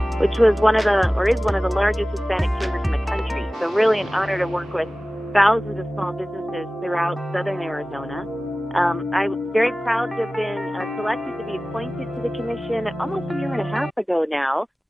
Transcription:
0.00 0.99 C2 loud
0.00 0.26 C4 medium
0.00 0.57 C4 loud
0.00 0.12 D4 loud
0.00 3.52 D4 medium
0.00 0.41 F4 medium
0.00 1.67 G4 medium
0.00 2.72 A#4 medium
0.00 3.49 A#4 medium
0.00 3.49 D5 medium
0.00 3.49 E5 medium
0.00 3.49 C6 medium
0.12 1.48 D4 medium
0.12 closed hi-hat medium
0.35 1.02 E4 medium
0.35 closed hi-hat medium
0.57 2.62 C4 loud
0.57 closed hi-hat medium
0.80 clap loud
0.80 closed hi-hat medium
1.03 1.46 C2 loud
1.03 3.07 E4 medium
1.03 kick medium
1.03 closed hi-hat medium
1.26 closed hi-hat soft
1.31 closed hi-hat medium
1.37 closed hi-hat medium
1.43 closed hi-hat medium
1.48 2.35 C2 loud
1.48 2.16 D4 medium
1.48 cross-stick loud
1.48 closed hi-hat medium
1.71 3.53 C5 medium
1.71 3.43 E5 medium
1.71 closed hi-hat medium
1.94 closed hi-hat medium
2.16 4.97 D4 medium
2.16 closed hi-hat medium
2.39 2.83 C2 loud
2.39 2.82 F4 loud
2.39 4.75 G4 medium
2.39 kick medium
2.39 open hi-hat medium
2.62 3.30 C4 loud
2.62 clap loud
2.62 closed hi-hat medium
2.84 3.50 C2 loud
2.84 3.06 G4 medium
2.84 kick medium
2.84 closed hi-hat medium
3.07 5.68 E4 medium
3.07 3.29 A4 loud
3.07 closed hi-hat medium
3.19 cross-stick medium
3.30 6.30 C4 loud
3.30 3.51 A#4 medium
3.30 closed hi-hat medium
3.53 7.13 D2 medium
3.53 7.13 D3 medium
3.53 13.91 D4 medium
3.53 7.13 F4 medium
3.53 5.31 G4 loud
3.53 7.13 C5 medium
3.53 5.33 E5 medium
3.53 7.13 E5 medium
3.53 downlifter medium
5.35 7.15 E5 medium
6.03 6.46 F4 medium
6.48 6.91 G4 medium
6.94 7.16 A4 medium
7.16 10.77 C2 medium
7.16 10.77 C3 medium
7.16 10.77 D4 medium
7.16 8.94 G4 medium
7.16 10.76 A#4 medium
7.16 10.77 A#4 medium
7.16 10.76 C5 medium
7.16 13.91 E5 medium
9.66 10.09 F4 medium
10.11 10.33 G4 medium
10.35 10.56 A4 medium
10.57 10.79 A#4 medium
10.80 13.91 D2 medium
10.80 13.91 D3 medium
10.80 13.91 F3 medium
10.80 11.48 D4 medium
10.80 13.91 F4 medium
10.80 12.58 G4 loud
10.80 13.91 C5 medium
10.80 12.60 C5 medium
11.03 12.68 E4 medium
11.26 11.93 F4 medium
11.48 13.53 D4 medium
11.94 12.61 F4 medium
12.39 13.91 E5 medium
12.62 13.29 F4 medium
12.62 13.91 D5 medium
13.08 13.91 C4 medium
13.30 13.91 F4 medium
13.30 13.73 F4 medium
13.53 13.91 D4 medium
13.76 13.91 G4 medium

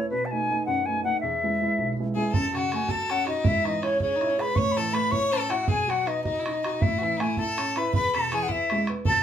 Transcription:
0.10 0.48 B2 medium
0.10 0.27 B4 medium
0.25 0.32 A5 medium
0.31 0.48 A3 soft
0.31 0.49 B3 soft
0.31 0.49 D#4 medium
0.31 0.65 G#5 medium
0.50 0.80 A3 soft
0.50 0.80 B3 soft
0.50 0.81 D#4 medium
0.66 1.04 F#2 medium
0.66 0.87 F#5 medium
0.86 1.03 A3 soft
0.86 1.03 B3 soft
0.86 1.04 D#4 soft
0.86 1.04 G#5 medium
1.04 1.19 A3 medium
1.04 1.19 B3 soft
1.04 1.19 D#4 medium
1.04 1.20 F#5 medium
1.20 1.60 E2 medium
1.20 1.91 E5 medium
1.43 1.60 G#3 medium
1.43 1.61 B3 soft
1.43 1.61 E4 medium
1.61 1.91 G#3 soft
1.61 1.92 B3 soft
1.61 1.92 E4 medium
1.78 2.15 B1 medium
2.00 2.15 G#3 soft
2.00 2.14 B3 soft
2.00 2.16 E4 medium
2.15 2.30 G#3 medium
2.15 2.30 B3 soft
2.15 2.31 E4 medium
2.15 2.31 G#4 medium
2.15 2.34 G#5 medium
2.32 3.42 F#2 medium
2.32 2.52 A4 medium
2.32 2.58 A5 medium
2.32 bodhran medium
2.54 2.71 C#3 soft
2.54 2.91 F#4 medium
2.54 2.73 F#5 medium
2.54 bodhran soft
2.72 2.90 A3 medium
2.72 2.92 G#5 medium
2.72 bodhran medium
2.88 3.09 F#4 soft
2.88 3.28 A4 medium
2.88 3.12 A5 medium
2.88 bodhran medium
3.10 3.27 C#4 medium
3.10 3.28 F#5 medium
3.10 bodhran medium
3.26 3.45 D#4 medium
3.26 3.45 F#4 medium
3.26 3.49 D#5 medium
3.26 bodhran soft
3.44 4.53 G#2 medium
3.44 3.66 E4 medium
3.44 3.67 E5 medium
3.44 bodhran medium
3.64 3.82 E3 soft
3.64 3.84 D#4 medium
3.64 3.83 D#5 medium
3.64 bodhran soft
3.82 4.01 C#4 medium
3.82 4.01 E4 medium
3.82 4.00 C#5 medium
3.82 bodhran medium
4.00 4.17 C#4 medium
4.00 4.21 G#4 medium
4.00 4.42 C#5 medium
4.00 bodhran medium
4.16 4.30 D#4 medium
4.21 4.39 E4 medium
4.21 bodhran soft
4.29 4.40 C#4 medium
4.38 4.56 G#4 medium
4.38 4.59 B4 medium
4.38 4.57 B5 medium
4.38 bodhran soft
4.55 5.65 A2 medium
4.55 4.79 C#5 medium
4.55 4.73 C#6 loud
4.55 bodhran medium
4.71 4.79 B5 medium
4.77 4.94 E3 medium
4.77 4.95 A4 medium
4.77 4.95 A5 medium
4.77 bodhran soft
4.92 5.11 A3 medium
4.92 5.12 B4 medium
4.92 5.13 B5 loud
4.92 bodhran medium
5.11 5.32 E4 soft
5.11 5.33 C#5 medium
5.11 5.35 C#6 medium
5.11 bodhran medium
5.31 5.50 C#4 medium
5.31 5.51 A4 medium
5.31 5.52 A5 medium
5.31 bodhran medium
5.49 5.67 E4 medium
5.49 5.70 F#4 medium
5.49 5.68 F#5 medium
5.49 bodhran medium
5.66 6.76 B2 medium
5.66 5.90 G#4 medium
5.66 5.91 G#5 medium
5.66 bodhran medium
5.87 6.05 F#3 soft
5.87 6.08 F#4 medium
5.87 6.09 F#5 medium
5.87 bodhran soft
6.06 6.24 B3 medium
6.06 6.24 D#4 medium
6.06 6.24 D#5 medium
6.06 bodhran medium
6.24 6.41 D#4 medium
6.24 6.45 F#4 soft
6.24 6.74 D#5 medium
6.24 bodhran medium
6.39 6.54 E4 medium
6.46 6.63 D#4 medium
6.46 bodhran medium
6.53 6.64 D#4 medium
6.64 6.84 D#4 medium
6.64 6.82 F#4 medium
6.64 bodhran medium
6.74 6.83 D#5 medium
6.81 7.90 A2 medium
6.81 7.00 E4 medium
6.81 7.22 E5 medium
6.81 bodhran medium
6.98 7.19 E3 medium
6.98 7.05 F#4 soft
7.03 7.18 E4 medium
7.17 7.37 A3 medium
7.17 7.24 D#4 medium
7.17 7.40 G#5 medium
7.17 bodhran medium
7.22 7.39 E4 medium
7.37 7.57 E4 soft
7.37 7.79 A4 medium
7.37 7.79 A5 medium
7.37 bodhran medium
7.57 7.75 C#4 medium
7.57 bodhran medium
7.76 7.93 E4 medium
7.76 7.94 B4 medium
7.76 7.94 B5 medium
7.76 bodhran medium
7.94 9.03 E2 medium
7.94 8.10 B4 medium
7.94 8.17 B5 loud
7.94 bodhran medium
8.10 8.15 B4 medium
8.14 8.32 B2 medium
8.14 8.35 A4 medium
8.14 8.32 A5 medium
8.14 bodhran medium
8.32 8.49 E3 soft
8.32 8.50 G#4 medium
8.32 8.44 G#5 medium
8.32 bodhran medium
8.43 8.53 F#5 medium
8.48 8.71 B3 medium
8.48 8.87 E4 medium
8.48 8.82 E5 medium
8.48 bodhran medium
8.70 8.88 G#3 medium
8.70 bodhran medium
8.87 9.06 B3 medium
8.87 bodhran medium
9.05 9.23 B2 medium
9.05 9.23 A4 medium
9.05 9.23 A5 loud
9.05 bodhran medium

